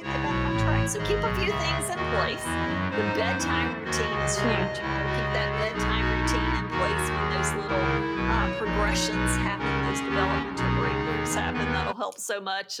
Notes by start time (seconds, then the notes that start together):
0.03 C#2 C#3 E4 C#5
0.27 B1 B2
0.51 A1 A2
0.98 G#1 G#2 G#4 D#5
1.23 B1 B2
1.48 C#2 C#3 E5
1.95 D#2 D#3 F#4 D#5
2.44 E2 E3 E4
2.67 F#2 F#3
2.91 G#2 G#3 D#4 C5
3.14 F#2 F#3
3.37 E2 E3 E4
3.84 D#2 D#3 F#4 D#5
4.09 C#2 C#3
4.34 C2 C3 G#4
4.80 C#2 C#3 E4
5.05 F#4
5.29 G#4
5.52 A4
5.73 B1 B2 D#4 G#4
6.00 F#4
6.22 E4
6.70 D#2 D#3 D#4 F#4
6.95 F#4
7.19 G#4
7.67 C#2 C#3 E4 A#4
8.15 B1 B2 B4
8.39 C#5
8.64 A#1 A#2 D#4 D#5
8.88 C#5
9.11 B1 B2 B4
9.59 C#2 C#3 C#4 A#4
9.84 G#4
10.08 D#2 D#3 G4
10.56 B1 B2 D#4 G#4
10.80 C#2 C#3
11.04 D#2 D#3
11.29 E2 E3
11.53 D#2 D#3 B3 B4
11.79 A#3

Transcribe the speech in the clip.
of get back on track. So keep a few things in place. The bedtime routine is Hmm. huge. We'll keep that bedtime routine in place when those little uh, progressions happen, those developmental breakthroughs happen. That'll help so much.